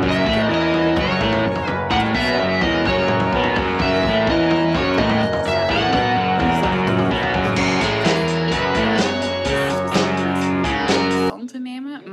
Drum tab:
CC |----------------|----------------|----------------|----------------|
HH |----------------|----------------|----------------|----------------|
SD |----------------|----------------|----------------|----------------|
T2 |----------o-----|----------o-----|----------o-----|--o-------o----o|
FT |o-----o-o--o-oo-|o-----o-o--o-oo-|o-----o-o--o-oo-|ooo---o-o--o-oo-|
BD |o-o-----o-o-----|o-o---o-o---o-o-|o-o-o---o-o-----|o-o---o-o---o-o-|

CC |x---------------|----------------|
HH |--x-x-x-x-x-x-x-|x-x-x-x-x-x-x-x-|
SD |----o-------o---|----o-------o---|
T2 |----------------|----------------|
FT |----------------|----------------|
BD |o-o-----o-o-----|o---------o-----|